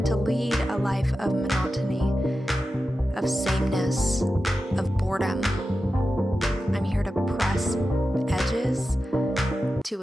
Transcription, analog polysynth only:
X:1
M:4/4
L:1/8
Q:"Swing 16ths" 1/4=122
K:Cdor
V:1 name="Analog polysynth"
[G,CEBd]4- [G,CEBd] [G,CEBd]3 | [G,CEBd]4- [G,CEBd] [G,CEBd]2 [G,CDEB] | [G,B,CFa]4- [G,B,CFa] [G,B,CFa]3 | [G,B,CFa]4- [G,B,CFa] [G,B,CFa]2 [G,B,CFA] |
[G,CEBd]4- [G,CEBd] [G,CEBd]3 |]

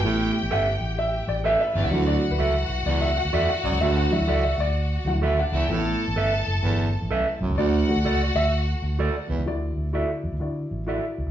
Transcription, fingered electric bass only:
X:1
M:4/4
L:1/16
Q:"Swing" 1/4=127
K:D
V:1 name="Fingered electric bass" clef=bass
A,,,2 z A,,, G,,,2 A,,,4 A,,,3 z G,,, C,, | D,,2 z D,, C,,2 B,,,2 C,,3 D,, E,, z B,,, C,, | D,,2 z D,, C,,2 D,,4 D,,4 C,,2 | A,,,2 z A,,, G,,,2 F,,,2 G,,,3 A,,, B,,, z B,,, C,, |
D,,2 z D,, C,,2 D,,4 D,,3 z C,, C,, | D,,2 D,,3 z E,, D,, D,2 A,,,3 z C,, C,, |]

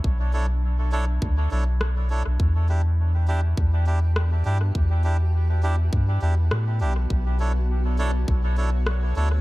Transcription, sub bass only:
X:1
M:4/4
L:1/16
Q:"Swing 16ths" 1/4=102
K:Bm
V:1 name="Sub bass" clef=bass
B,,,8 D,,2 B,,,4- B,,, B,,, | E,,8 E,,6 G,,2 | E,,8 G,,2 E,,2 A,,2 B,,,2 | B,,,8 B,,,6 D,,2 |]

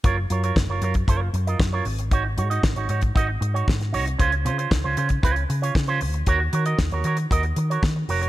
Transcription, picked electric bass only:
X:1
M:4/4
L:1/16
Q:1/4=116
K:Gblyd
V:1 name="Picked electric bass" clef=bass
G,,,2 G,,2 G,,, G,,, G,,2 G,,,2 G,,2 G,,2 A,,,2- | A,,,2 A,,2 A,,, A,,, A,,2 A,,,2 A,,2 A,,2 C,,2 | D,,2 D,2 D,, D,, D,2 D,,2 D,2 D,2 =D,,2 | E,,2 E,2 E,, E,, E,2 E,,2 E,2 E,2 F,,,2 |]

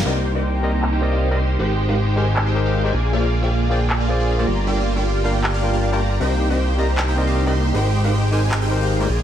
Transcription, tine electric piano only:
X:1
M:4/4
L:1/16
Q:"Swing 16ths" 1/4=156
K:Cm
V:1 name="Tine electric piano"
[C,CBde] z2 [C,CBde] z2 [C,CBde] z3 [C,CBde]3 [C,CBde] z2 | [A,EGBc] z2 [A,EGBf] z2 [A,EGBc] z3 [A,EGBc]3 [A,EGBc] z2 | [B,FAcd] z2 [B,FAcg] z2 [B,FAcd] z3 [B,FAcd]3 [B,FAcd] z2 | [G,DFBg] z2 [G,DFBg] z2 [G,DFBf] z3 [G,DFBg]3 [G,DFBg] z2 |
[C,CBde] z2 [C,CBde] z2 [C,CBde] z3 [C,CBde]3 [C,CBde] z2 | [A,EGBc] z2 [A,EGBf] z2 [A,EGBc] z3 [A,EGBc]3 [A,EGBc] z2 |]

